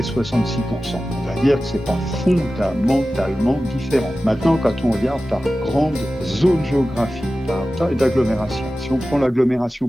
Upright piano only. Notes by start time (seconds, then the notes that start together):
Already playing: A#3 C#4 F4 C#5
0.33 A#3 C#4 F4 C#5
1.34 A#3 C#4 F4 C#5
2.11 G3 C4 C#4 C5
2.18 E4
3.37 G3 C4 E4 C5
4.39 G3 C4 E4 C5
5.42 G3 C4 E4 C5
6.45 G3 C4 E4 C5
7.47 G3 C4 E4 C5
8.48 G3 C4 E4 C5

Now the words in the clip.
66%. On va dire que c'est pas fondamentalement différent. Maintenant, quand on regarde par grande zone géographique, par taille d'agglomération, si on prend l'agglomération